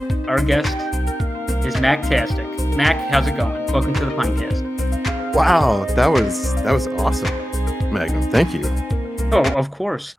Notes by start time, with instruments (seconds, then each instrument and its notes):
Already playing: upright piano C4 G#4 C5
0.10 upright piano D#4, synth arpeggio sound C5, kick, shaker
0.24 string quartet C4, synth arpeggio sound C5
0.38 sub bass C2, upright piano D#4, synth arpeggio sound C6, shaker
0.45 string quartet A#4
0.52 string quartet D#4, synth arpeggio sound C5, shaker
0.65 upright piano G4, soft synth lead G5, synth arpeggio sound G5, kick, clap, shaker
0.79 synth arpeggio sound D#5
0.92 sub bass C2, upright piano D#4, synth arpeggio sound C5, shaker
1.07 synth arpeggio sound A#4, shaker
1.19 upright piano A#3, soft synth lead F5, kick, shaker
1.35 synth arpeggio sound C5
1.48 sub bass C2, upright piano A#3, synth arpeggio sound C5, shaker
1.62 synth arpeggio sound F5, shaker
1.75 upright piano D#4, synth arpeggio sound C5, soft synth lead D#5, kick, clap, shaker
1.90 synth arpeggio sound C5
2.03 sub bass C2, upright piano D#4, soft synth lead F5, synth arpeggio sound C6, shaker
2.17 synth arpeggio sound C5, shaker
2.30 upright piano G4, synth arpeggio sound G5, kick, shaker
2.45 synth arpeggio sound D#5
2.58 sub bass C2, upright piano D#4, synth arpeggio sound C5, shaker
2.72 synth arpeggio sound A#4, shaker
2.85 upright piano A#3, soft synth lead G5, kick, clap, shaker
3.00 synth arpeggio sound C5
3.13 sub bass C2, upright piano A#3, synth arpeggio sound C5, shaker
3.27 synth arpeggio sound F5, shaker
3.41 upright piano D#4, synth arpeggio sound C5, soft synth lead D#5, kick, shaker
3.55 synth arpeggio sound C5
3.68 sub bass C2, upright piano D#4, synth arpeggio sound C6, shaker
3.82 synth arpeggio sound C5, shaker
3.96 upright piano G4, soft synth lead A#4, synth arpeggio sound G5, kick, clap, shaker
4.10 synth arpeggio sound D#5
4.23 sub bass C2, upright piano D#4, synth arpeggio sound C5, soft synth lead C5, shaker
4.37 synth arpeggio sound A#4, shaker
4.51 upright piano C4, kick, shaker
4.65 synth arpeggio sound C5
4.78 sub bass C2, upright piano C4, synth arpeggio sound C5, shaker
4.92 synth arpeggio sound F5, shaker
5.06 upright piano G#4, synth arpeggio sound C5, soft synth lead F5, kick, clap, shaker
5.19 synth arpeggio sound C5
5.33 sub bass C2, upright piano G#4, synth arpeggio sound C6, shaker
5.47 synth arpeggio sound C5, shaker
5.61 upright piano C5, soft synth lead D#5, synth arpeggio sound G5, kick, shaker
5.75 synth arpeggio sound D#5
5.88 sub bass C2, upright piano G#4, synth arpeggio sound C5, shaker
6.02 synth arpeggio sound A#4, shaker
6.16 upright piano C4, kick, clap, shaker
6.30 synth arpeggio sound C5
6.43 sub bass C2, upright piano C4, synth arpeggio sound C5, soft synth lead D5, shaker
6.49 string quartet G#4
6.57 synth arpeggio sound F5, shaker
6.71 upright piano G#4, synth arpeggio sound C5, soft synth lead C5, kick, shaker
6.84 synth arpeggio sound C5
6.98 sub bass C2, upright piano G#4, synth arpeggio sound C6, shaker
7.12 synth arpeggio sound C5, shaker
7.26 upright piano C5, synth arpeggio sound G5, kick, clap, shaker
7.40 synth arpeggio sound D#5
7.53 sub bass C2, upright piano G#4, synth arpeggio sound C5, shaker
7.67 synth arpeggio sound A#4, shaker
7.80 upright piano C4, kick, shaker
7.94 synth arpeggio sound C5
8.08 sub bass C2, upright piano D#4, synth arpeggio sound G5, shaker
8.22 synth arpeggio sound C5, shaker
8.36 upright piano G#5, synth arpeggio sound C6, kick, clap, shaker
8.49 synth arpeggio sound C4
8.63 sub bass C2, upright piano C4, synth arpeggio sound A#4, shaker
8.77 synth arpeggio sound C5, shaker
8.90 string quartet C3, upright piano A#3, synth arpeggio sound C5, kick, shaker
9.04 synth arpeggio sound C5
9.18 sub bass C2, upright piano A#3, synth arpeggio sound C6, shaker
9.26 string quartet A#4
9.32 synth arpeggio sound C5, shaker
9.46 upright piano G4, soft synth lead F5, synth arpeggio sound G5, kick, clap, shaker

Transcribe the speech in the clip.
our guest is Mac Macktastick. Mac, how's it going? Welcome to the Pinecast. Wow, that was that was awesome, Magnum. Thank you. Oh, of course.